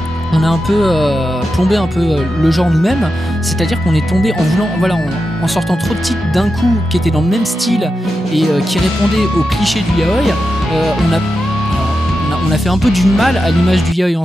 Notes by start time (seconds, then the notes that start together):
Already playing: E1 E2 B2 E3 B4
0.30 E1 E2 B2 G#3
0.50 snare
0.67 E2 B2 E4, crash
1.05 E2 B2 B3
1.42 D#1 B2 F#3 B3, snare, crash
1.79 B2 F#3 F#4
2.16 B2 F#3 B3 D#5, crash
2.54 B2 F#3 D#4 F#5
2.90 E1 E2 B2 E3 G#5, kick, crash
3.24 E2 B2 G#3 G#5
3.47 snare
3.59 B5
3.64 E2 B2 E4, crash
3.97 B3 B5
4.02 E2 B2
4.34 A5, crash
4.38 A1 A2 E3 A3, snare
4.74 A2 E3 E4
5.08 F#5, crash
5.12 A2 E3 A3
5.47 A2 E3 C#4 G#5
5.85 E1 E2 B2 E3, kick, crash
6.21 E1 E2 B2 G#3
6.40 kick, snare
6.58 E2 B2 E4, crash
6.94 E2 B2 B3
7.31 B2 F#3 B3
7.68 B2 F#3 F#4
8.05 B2 F#3 B3, snare
8.24 snare
8.41 B2 F#3 D#4, snare
8.60 snare
8.78 C#1 C#2 G#2 C#3 E5, kick, crash
9.15 C#1 C#2 G#2 C#5
9.51 A1 A2 E3 A3 G#4, kick, open hi-hat
9.87 C#1 C#2 G#2 C#3 B4, kick
10.25 C#5, snare, open hi-hat
10.61 B1 B2 F#3 B3 G#4, kick
10.82 snare
10.98 C#1 C#2 G#2 C#3 E5, kick, open hi-hat
11.36 C#5
11.71 D#1 D#2 A#2 D#3, kick, open hi-hat
12.08 E1 E2 B2 E3, kick
12.45 C#1 C#2 G#2, open hi-hat
12.81 B1 B2 F#3 B3, kick
13.17 E1 E2 B2 E3 F#5, snare, open hi-hat
13.55 E5
13.75 snare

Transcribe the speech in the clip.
on a un peu plombé un peu le genre nous-mêmes, c'est-à-dire qu'on est tombé en voulant, voilà, en, en sortant trop de titres d'un coup qui étaient dans le même style et qui répondaient aux clichés du yaoi. on a, alors, on a, on a fait un peu du mal à l'image du yaoi en